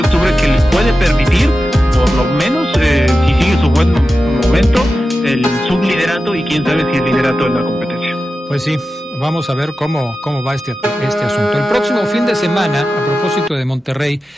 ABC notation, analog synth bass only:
X:1
M:4/4
L:1/16
Q:"Swing 16ths" 1/4=89
K:Fdor
V:1 name="Analog synth bass" clef=bass
F,,,6- F,,, A,,, z A,,, A,,,3 z3 | E,,6- E,, D,, z B,,, B,,,3 z3 | z16 | z16 |
z16 |]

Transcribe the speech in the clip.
octubre que le puede permitir por lo menos, eh, si sigue su buen momento, el subliderato y quién sabe si el liderato de la competencia. Pues sí, vamos a ver cómo, cómo va este, este asunto. El próximo fin de semana, a propósito de Monterrey,